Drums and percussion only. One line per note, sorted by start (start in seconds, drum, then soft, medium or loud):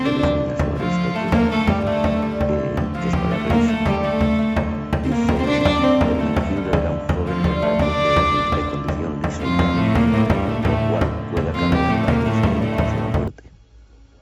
0.23 frame drum medium
0.42 frame drum soft
0.59 frame drum medium
1.32 frame drum medium
1.50 frame drum soft
1.67 frame drum medium
2.04 frame drum medium
2.41 frame drum medium
2.59 frame drum soft
2.77 frame drum medium
3.13 frame drum medium
3.50 frame drum medium
3.86 frame drum medium
4.04 frame drum soft
4.21 frame drum medium
4.39 frame drum soft
4.56 frame drum medium
4.75 frame drum soft
4.93 frame drum medium
5.29 frame drum medium
5.65 frame drum medium
5.83 frame drum soft
6.01 frame drum medium
6.36 frame drum medium
6.73 frame drum medium
6.91 frame drum soft
7.09 frame drum medium
7.44 frame drum medium
7.79 frame drum medium
8.16 frame drum medium
8.52 frame drum medium
8.88 frame drum medium
9.06 frame drum soft
9.24 frame drum medium
9.59 frame drum medium
9.95 frame drum medium
10.12 frame drum soft
10.30 frame drum medium
10.65 frame drum medium
11.01 frame drum medium
11.19 frame drum soft
11.37 frame drum medium
11.72 frame drum medium
12.08 frame drum medium
12.25 frame drum soft
12.43 frame drum medium
12.78 frame drum medium
13.14 frame drum medium